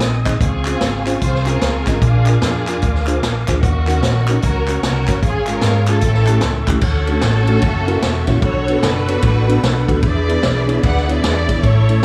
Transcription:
Already playing: C4 D#5 G#5 D#6
0.00 A#1, snare, closed hi-hat
0.25 C4 D#4 G#4 D#5, kick, snare, clap, closed hi-hat
0.39 C#2 C#3 C4 F4 G#4 F5 C#6, kick, closed hi-hat
0.65 C#4 F4 G#4 C5, clap, closed hi-hat
0.81 G#1, snare, closed hi-hat
1.06 C#4 F4 G#4 C5, clap, closed hi-hat
1.21 C2 F4 G#4 C5, kick, closed hi-hat
1.35 snare
1.46 C#4 F4 G#4 A#4 C5, clap, closed hi-hat
1.61 C#2, snare, closed hi-hat
1.86 G#1 C#4 F4 G#4 D#5, kick, snare, clap, closed hi-hat
2.02 A#1 A#2 D4 F4 G#4 A#4 F5 D6, kick, closed hi-hat
2.26 D4 F4 G#4 A#4, clap, closed hi-hat
2.42 F2 D4 F4 G#4, snare, closed hi-hat
2.67 D4 F4 G#4 A#4, clap, closed hi-hat
2.82 D2, kick, closed hi-hat
2.95 snare
3.07 D4 F4 G#4 C5, clap, closed hi-hat
3.23 A#1, snare, closed hi-hat
3.48 D2 D4 F4 G#4 C5, kick, snare, clap, closed hi-hat
3.61 D#2 D#3 A#3 C#4 F#4 D#5 F#5 C#6, kick, closed hi-hat
3.87 C#4 D#4 F#4 A#4, clap, closed hi-hat
4.03 A#1, snare, closed hi-hat
4.28 C#4 D#4 F#4 A#4, clap, closed hi-hat
4.42 C#2 C#3 C#4 F#4 A#4 C#5, kick, closed hi-hat
4.68 A#3 C#4 F#4 A#4, clap, closed hi-hat
4.83 C2 C#4 F#4 A#4, snare, closed hi-hat
5.08 F#1 A#3 C#4 F#4 C#5, kick, snare, clap, closed hi-hat
5.23 G#1 G#2 C#4 F4 G#4 F5, kick, closed hi-hat
5.47 G#3 C#4 F4 G#4 A#4, clap, closed hi-hat
5.61 G#2, snare, closed hi-hat
5.86 G#3 C#4 E4 F4 G#4 A4, clap, closed hi-hat
6.01 A1 A2 A4 E5 G5, kick, closed hi-hat
6.14 snare
6.27 A3 C#4 E4 G4, clap, closed hi-hat
6.41 C#2, snare, closed hi-hat
6.67 C#2 A3 C#4 E4 G4, kick, clap, closed hi-hat
6.81 D2 D3 C#4 F#4 A4 C#5 F#5 C#6, kick, crash
7.07 A3 C#4 D4 F#4 A4, ride
7.21 A1, snare, ride
7.47 A3 C#4 D4 F#4 A4, ride
7.62 F#1 A#3 E5, kick, ride
7.87 A#3 C#4 E4 F#4 A#4, ride
8.01 E1, snare, ride
8.27 A#1 A#3 C#4 E4 F#4 C#5, kick, snare, ride
8.42 B1 B2 D4 F#4 A4 C#5 B5, kick, ride
8.68 B3 D4 F#4 A4 B4, ride
8.83 F#1 D4 F#4 B4, snare, ride
9.08 B3 D4 F#4 A4 C#5, ride
9.22 A1, kick, ride
9.48 B3 D4 F#4 A4 B4, ride
9.63 B1, snare, ride
9.88 D2 B3 D4 F#4 A4 B4, kick, ride
10.03 E2 E3 G#4 B4 E5, kick, ride
10.07 D5
10.28 B3 D4 E4 G#4 B4, ride
10.43 B1, snare, ride
10.68 B3 D4 E4 G#4 C#5, ride
10.83 D2 B4 D5 F#5, kick, ride
10.97 snare
11.08 B3 D4 E4 G#4 B4 C#5 D5, ride
11.23 E2, snare, ride
11.48 G#1 B3 D4 E4 G#4 C#5, kick, snare, ride
11.61 A1 A2 E4 A4 C#5 C#6, kick, ride
11.89 A3 C#4 E4 A4 C#5, ride

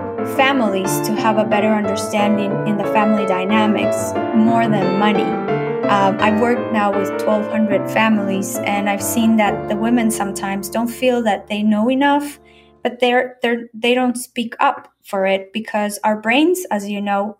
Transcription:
Already playing: C5 G5
0.01 A#3
0.18 A2 C4 A4 F5
0.35 D4
0.51 E4
0.67 F4
0.84 D3 D4 F4 A5
1.18 C3 G5
1.35 A#2
1.51 A2 G4 F5
1.84 G2 A4 E5
2.01 A2
2.18 B2 E4 B4 D5
2.34 C#3
2.50 D3 B4
2.66 E3
2.83 C#3 A4 C#5
3.01 E5
3.17 A4
3.49 A2 E4 G4 C#5
3.66 A#2
3.83 A2 E5
3.99 G2
4.15 A2 D4 F4 F5
4.32 A#2
4.48 C3
4.65 D3
4.81 F3 C4 A4 A5
4.98 A#3
5.15 E3 A3 G5
5.32 G3
5.48 D3 A3 F5
5.67 A#3
5.83 C3 C4 E5
6.01 D4
6.19 G2 D#4 G4 D#5
6.56 A2 C5
6.93 A2 D4 A4 D5
7.13 A#4
7.31 C5
7.52 D5
7.71 C3 E4
8.12 A#2 D4
8.34 C4
8.54 A2 C#4 E5
8.77 D4
8.99 G2 E4
9.22 F4
9.46 D2 F3 A3 F4 D5 F5

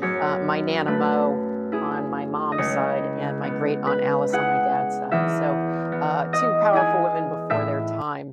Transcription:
Already playing: B3 C#4 G#4 B4 E5
0.02 F#2 C#5
0.87 A3 B4
1.72 E4 G#4
2.52 D#5
2.58 C#2 C#5
3.43 B3
3.87 B4
4.32 E4 G#4 F#5
5.11 E2 E5
5.92 B3
6.33 D#5
6.73 E4 G#4 G#5
7.50 A2 E5

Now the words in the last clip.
uh, my Nana Mo on my mom's side and my great aunt Alice on my dad's side. So, uh, two powerful women before their time.